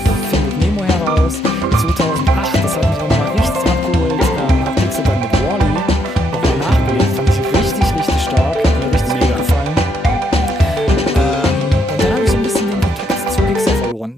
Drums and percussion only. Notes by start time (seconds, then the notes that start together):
0.05 kick, ride
0.23 snare, ride
0.33 snare, ride
0.51 ride
0.62 kick, snare, ride
0.79 ride
0.89 snare, ride
1.06 ride
1.17 kick, ride
1.34 snare, ride
1.45 snare, ride
1.62 ride
1.72 kick, snare, ride
1.88 kick, snare, ride
1.99 snare, ride
2.16 snare, ride
2.27 kick, ride
2.44 ride
2.54 snare, ride
2.71 ride
2.83 kick, ride
2.99 ride
3.10 kick, snare, ride
3.27 ride
3.37 kick, ride
3.55 ride
3.66 snare, ride
3.83 snare, ride
3.94 kick, ride
4.10 ride
4.21 kick, snare, ride
4.38 ride
4.49 kick, ride
4.66 ride
4.77 snare, ride
4.95 snare, ride
5.05 kick, ride
5.23 ride
5.33 kick, snare, ride
5.50 ride
5.61 kick, ride
5.78 ride
5.88 snare, ride
6.05 ride
6.16 kick, ride
6.34 ride
6.44 kick, snare, ride
6.61 snare
6.69 kick, floor tom, ride
6.89 ride
7.00 snare, ride
7.17 ride
7.27 kick, ride
7.43 ride
7.54 kick, snare, ride
7.70 ride
7.81 kick, ride
7.98 ride
8.08 snare, ride
8.25 snare, ride
8.37 kick, ride
8.53 ride
8.64 kick, snare, ride
8.82 ride
8.93 kick, ride
9.10 ride
9.21 snare, ride
9.38 ride
9.49 kick, ride
9.66 ride
9.77 kick, snare, ride
9.94 ride
10.05 kick, ride
10.22 ride
10.33 snare, ride
10.50 snare, ride
10.60 kick, ride
10.77 ride
10.88 kick, snare
10.97 snare
11.06 snare
11.16 kick, crash
11.33 ride
11.44 snare, ride
11.61 ride
11.72 kick, ride
11.88 snare, ride
11.99 snare, ride
12.17 ride
12.27 kick, ride
12.44 snare, ride
12.55 snare, ride
12.71 ride
12.82 kick, ride
12.99 snare, ride
13.10 snare, ride
13.27 snare, ride
13.38 kick, ride
13.55 ride
13.67 snare, ride
13.84 ride